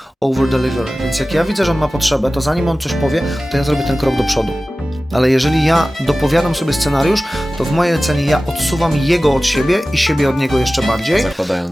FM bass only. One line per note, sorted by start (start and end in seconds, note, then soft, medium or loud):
0.36 0.86 C2 medium
0.99 1.50 G1 medium
1.62 1.88 A1 medium
1.94 2.21 A1 medium
2.26 2.53 B1 medium
2.57 2.84 C#2 medium
2.89 3.14 D2 loud
3.21 3.48 C2 medium
3.52 3.79 B1 medium
3.84 4.11 A1 medium
4.16 4.67 G1 medium
4.79 5.30 D2 medium
5.43 5.93 C2 medium
6.06 6.57 G1 medium
6.70 7.20 A1 medium
7.32 7.83 E1 medium
7.96 8.21 D2 medium
8.28 8.55 C2 medium
8.60 8.86 B1 medium
8.91 9.18 A1 medium
9.22 9.73 G1 loud
9.86 10.36 D2 medium
10.49 11.00 C2 loud
11.13 11.33 G1 medium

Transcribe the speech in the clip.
over deliver. Więc jak ja widzę, że on ma potrzebę, to zanim on coś powie, to ja zrobię ten krok do przodu. Ale jeżeli ja dopowiadam sobie scenariusz, to w mojej ocenie ja odsuwam jego od siebie i siebie od niego jeszcze bardziej, Zakładając.